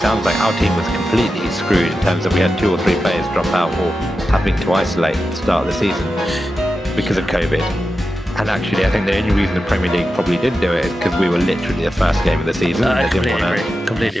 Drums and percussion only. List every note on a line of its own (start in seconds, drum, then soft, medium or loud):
0.04 kick soft
0.04 snare medium
0.04 hi-hat pedal medium
0.04 ride medium
0.32 kick soft
0.32 ride medium
0.60 kick soft
0.60 snare medium
0.60 hi-hat pedal medium
0.60 ride medium
0.77 ride medium
0.88 kick soft
0.88 ride medium
1.06 ride medium
1.17 kick soft
1.17 snare medium
1.17 hi-hat pedal medium
1.17 ride medium
1.35 snare soft
1.45 kick soft
1.45 ride medium
1.73 kick soft
1.73 snare medium
1.73 hi-hat pedal medium
1.73 ride medium
1.92 ride medium
2.02 kick soft
2.02 ride medium
2.30 kick soft
2.30 snare medium
2.30 hi-hat pedal medium
2.30 ride medium
2.48 ride medium
2.59 kick soft
2.59 ride medium
2.77 snare medium
2.87 kick soft
2.87 snare medium
2.87 hi-hat pedal medium
2.87 ride medium
3.05 snare loud
3.05 ride medium
3.44 kick soft
3.44 snare medium
3.44 hi-hat pedal medium
3.44 ride medium
3.72 kick soft
3.72 ride medium
4.01 hi-hat pedal medium
4.18 snare medium
4.29 kick medium
4.29 crash medium
4.46 kick soft
4.57 kick soft
4.57 hi-hat pedal medium
4.57 ride medium
4.75 snare medium
4.75 ride medium
5.14 kick soft
5.14 hi-hat pedal medium
5.14 ride medium
5.31 ride medium
5.42 kick soft
5.42 ride medium
5.71 kick soft
5.71 hi-hat pedal medium
5.71 ride medium
5.80 snare soft
5.90 snare soft
5.99 kick soft
5.99 ride medium
6.17 snare medium
6.28 kick soft
6.28 hi-hat pedal medium
6.28 ride medium
6.56 kick soft
6.56 ride medium
6.85 kick soft
6.85 hi-hat pedal medium
6.85 ride medium
7.13 kick soft
7.13 ride medium
7.42 kick soft
7.42 hi-hat pedal medium
7.42 ride medium
7.59 snare medium
7.59 ride soft
7.70 kick soft
7.70 ride medium
7.98 kick soft
7.98 hi-hat pedal medium
7.98 ride medium
8.16 ride soft
8.26 kick soft
8.26 ride medium
8.44 snare medium
8.55 hi-hat pedal medium
8.73 snare medium
8.83 kick medium
8.83 crash medium
9.12 kick soft
9.12 hi-hat pedal medium
9.12 ride medium
9.30 kick medium
9.30 crash medium
9.69 kick soft
9.69 hi-hat pedal medium
9.69 ride medium
9.87 ride soft
9.97 kick soft
9.97 ride medium
10.15 ride soft
10.26 kick soft
10.26 hi-hat pedal medium
10.26 ride medium
10.44 ride soft
10.54 kick soft
10.54 ride medium
10.83 kick soft
10.83 hi-hat pedal medium
10.83 ride medium
11.11 kick soft
11.11 ride medium
11.30 snare soft
11.40 kick soft
11.40 hi-hat pedal medium
11.40 ride medium
11.58 ride soft
11.68 kick soft
11.68 ride medium
11.97 kick soft
11.97 hi-hat pedal medium
11.97 ride medium
12.07 snare soft
12.15 snare medium
12.15 ride medium
12.26 kick soft
12.26 ride medium
12.54 kick soft
12.54 hi-hat pedal medium
12.54 ride medium
12.72 snare medium
12.83 kick soft
12.83 ride medium
13.11 kick soft
13.11 hi-hat pedal medium
13.11 ride medium
13.29 ride medium
13.39 kick soft
13.39 ride medium
13.57 snare medium
13.57 ride medium
13.67 hi-hat pedal medium
13.85 ride soft
13.96 kick soft
13.96 ride medium